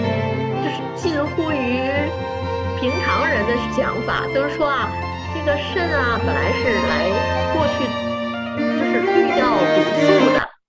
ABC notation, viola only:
X:1
M:2/4
L:1/16
Q:1/4=128
K:F
V:1 name="Viola"
A,4 E,2 z2 | c8- | c8- | c4 d4 |
A6 z2 | z4 d4 | B8 | [K:Bb] e4 c4 |
d4 d2 f e | B,4 B,4 | E,4 E,4 |]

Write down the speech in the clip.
就是近乎于平常人的想法，就是说啊，这个肾啊，本来是来过去就是滤掉毒素的，